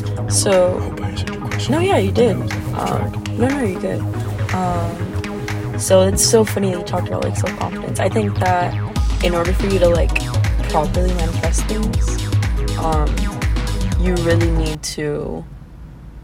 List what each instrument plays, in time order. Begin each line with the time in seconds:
Already playing: analog synth pad G#3 D#4 B4
0.03 acid bass G#2
0.17 acid bass A2, synth stab B3 D#4 F#4
0.28 acid bass G#2
0.42 acid bass B2, synth stab B3 D#4 C#5
0.53 acid bass G#3, clap
0.67 acid bass G#2, synth stab B3 D#4 G#4
0.78 acid bass F#2, synth stab B3 D#4 G#4
0.91 acid bass D#3
1.02 acid bass G#2, synth stab B3 D#4 G#4, analog synth pad G#4
1.16 acid bass F#2
1.27 acid bass G#3, finger snap
1.41 acid bass G#2, synth stab B3 D#4 G#4
1.52 acid bass G#2, clap
1.66 acid bass B2
1.77 acid bass G#2, synth stab B3 D#4 G#4
1.91 acid bass G#2
2.02 acid bass F#2
2.16 acid bass F#3, synth stab B3 D#4 F#4
2.27 acid bass B2
2.40 acid bass G#2, synth stab B3 D#4 C#5
2.51 acid bass G#2, clap
2.65 acid bass B2
2.76 acid bass G#3, synth stab B3 D#4 G#4
2.90 acid bass G#2
3.01 acid bass G#2, synth stab B3 D#4 G#4
3.15 acid bass A2
3.26 acid bass G#2, finger snap
3.40 acid bass G#2, synth stab B3 D#4 G#4
3.50 acid bass G#3, clap
3.64 acid bass G#2
3.75 acid bass G#3, synth stab B3 D#4 G#4
3.89 acid bass G#2
4.00 acid bass G#2
4.14 acid bass A2, synth stab B3 D#4 F#4
4.25 acid bass G#2
4.38 acid bass G#2, synth stab B3 D#4 C#5
4.49 acid bass G#2, clap
4.63 acid bass B2
4.74 acid bass G#2, synth stab B3 D#4 G#4
4.88 acid bass B3
4.99 acid bass G#2, synth stab B3 D#4 G#4
5.13 acid bass F#2
5.24 acid bass G#3, finger snap
5.38 acid bass G#2, synth stab B3 D#4 G#4
5.49 acid bass G#2, clap
5.63 acid bass B2
5.74 acid bass G#2, synth stab B3 D#4 G#4
5.88 acid bass G#2
5.98 acid bass F#2
6.12 acid bass F#3, synth stab B3 D#4 F#4
6.23 acid bass B2
6.37 acid bass G#2, synth stab B3 D#4 C#5
6.48 acid bass G#2, clap
6.62 acid bass B2
6.73 acid bass G#3, synth stab B3 D#4 G#4
6.87 acid bass G#2
6.97 acid bass G#2, synth stab B3 D#4 G#4
7.11 acid bass A2
7.22 acid bass G#2, finger snap
7.36 acid bass G#2, synth stab B3 D#4 G#4
7.47 acid bass G#3, clap
7.61 acid bass G#2, finger snap
7.72 acid bass G#3, synth stab B3 D#4 G#4
7.86 acid bass G#2
7.97 acid bass G#2
8.11 acid bass A2, synth stab B3 D#4 F#4
8.21 acid bass G#2
8.36 acid bass G#2, synth stab B3 D#4 C#5
8.46 acid bass G#2, clap
8.60 acid bass B2, synth stab B3 D#4 G#4
8.71 acid bass G#2, synth stab B3 D#4 G#4
8.85 acid bass B3
8.96 acid bass G#2, analog synth pad G#3 D#4 B4, synth stab B3 D#4 G#4, kick, closed hi-hat, crash, tambourine, shaker
9.10 acid bass F#2, snare, closed hi-hat, high conga, shaker
9.20 analog synth bass G#1, acid bass G#3, finger snap, open hi-hat, tambourine, low conga
9.35 acid bass G#2, synth stab B3 D#4 G#4, shaker
9.45 acid bass G#2, kick, snare, clap, closed hi-hat, tambourine, high conga, shaker
9.59 analog synth bass G#1, acid bass B2, snare, shaker
9.70 acid bass G#2, synth stab B3 D#4 G#4, open hi-hat, tambourine
9.84 acid bass G#2, snare, closed hi-hat, high conga, low conga, shaker
9.95 analog synth bass G#1, acid bass F#2, kick, closed hi-hat, tambourine, shaker
10.09 acid bass F#3, synth stab B3 D#4 F#4, closed hi-hat, shaker
10.20 acid bass B2, open hi-hat, tambourine, high conga
10.34 acid bass G#2, analog synth bass G#2, synth stab B3 D#4 C#5, snare, closed hi-hat, shaker
10.44 acid bass G#2, kick, snare, clap, closed hi-hat, tambourine, shaker
10.58 analog synth bass G#1, acid bass B2, synth stab B3 D#4 G#4, high conga, shaker
10.69 acid bass G#3, synth stab B3 D#4 G#4, open hi-hat, tambourine
10.83 analog synth bass D#1, acid bass G#2, snare, low conga, shaker
10.94 acid bass G#2, synth stab B3 D#4 G#4, kick, closed hi-hat, open hi-hat, high conga, shaker
11.08 acid bass A2, snare, closed hi-hat, shaker
11.19 analog synth bass G#1, acid bass G#2, finger snap, open hi-hat, tambourine, low conga
11.33 acid bass G#2, synth stab B3 D#4 G#4, snare, high conga, shaker
11.44 acid bass G#3, kick, snare, clap, closed hi-hat, tambourine, shaker
11.58 analog synth bass G#1, acid bass G#2, snare, closed hi-hat, shaker
11.69 acid bass G#3, synth stab B3 D#4 G#4, open hi-hat, tambourine, high conga
11.83 acid bass G#2, closed hi-hat, low conga, shaker
11.93 analog synth bass G#1, acid bass G#2, kick, closed hi-hat, tambourine, shaker
12.07 acid bass A2, synth stab B3 D#4 F#4, snare, closed hi-hat, high conga, shaker
12.18 acid bass G#2, open hi-hat, tambourine
12.32 acid bass G#2, analog synth bass G#2, synth stab B3 D#4 C#5, snare, closed hi-hat, shaker
12.43 acid bass G#2, kick, snare, clap, closed hi-hat, tambourine, high conga, low conga, shaker
12.56 analog synth bass G#1, acid bass B2, synth stab B3 D#4 G#4, closed hi-hat, shaker
12.68 acid bass G#2, synth stab B3 D#4 G#4, open hi-hat, tambourine
12.81 analog synth bass D#1, acid bass B3, snare, high conga, shaker
12.92 acid bass G#2, synth stab B3 D#4 G#4, kick, closed hi-hat, tambourine, shaker
13.06 acid bass F#2, snare, closed hi-hat, shaker
13.17 analog synth bass G#1, acid bass G#3, finger snap, open hi-hat, tambourine, high conga, low conga
13.31 acid bass G#2, synth stab B3 D#4 G#4, shaker
13.42 acid bass G#2, kick, snare, clap, closed hi-hat, tambourine, shaker
13.56 analog synth bass G#1, acid bass B2, snare, high conga, shaker
13.67 acid bass G#2, synth stab B3 D#4 G#4, open hi-hat, tambourine
13.80 acid bass G#2, snare, closed hi-hat, low conga, shaker
13.92 analog synth bass G#1, acid bass F#2, kick, closed hi-hat, tambourine, high conga, shaker
14.06 acid bass F#3, synth stab B3 D#4 F#4, closed hi-hat, shaker
14.17 acid bass B2, open hi-hat, tambourine
14.30 analog synth bass G#2, acid bass G#2, synth stab B3 D#4 C#5, snare, closed hi-hat, high conga, shaker
14.41 acid bass G#2, kick, snare, clap, closed hi-hat, tambourine, shaker
14.55 analog synth bass G#1, acid bass B2, synth stab B3 D#4 G#4, shaker
14.66 acid bass G#3, synth stab B3 D#4 G#4, open hi-hat, tambourine, high conga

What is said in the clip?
So I hope I answered your question. no, yeah, you I did. I was like Um, track. no, no, you're good. Um, so it's so funny that you talked about like self confidence. I think that in order for you to like properly manifest things, um, you really need to